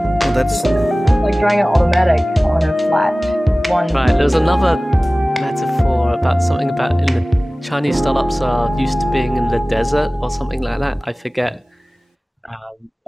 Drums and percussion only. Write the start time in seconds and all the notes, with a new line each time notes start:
0.22 clap, closed hi-hat
0.65 closed hi-hat
1.07 kick, closed hi-hat
1.33 closed hi-hat
1.50 closed hi-hat
1.75 kick, closed hi-hat
1.93 finger snap
2.18 closed hi-hat
2.36 kick, closed hi-hat
2.61 closed hi-hat
2.79 closed hi-hat
3.22 closed hi-hat
3.47 kick
3.65 finger snap, closed hi-hat
3.89 closed hi-hat
4.07 kick, closed hi-hat
4.32 closed hi-hat
4.93 kick
5.36 finger snap
5.79 kick
7.08 finger snap
7.32 kick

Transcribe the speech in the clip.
Well, that's it's like drawing an automatic on a flat one. Right. There's another metaphor about something about in the Chinese startups are used to being in the desert or something like that. I forget. Um,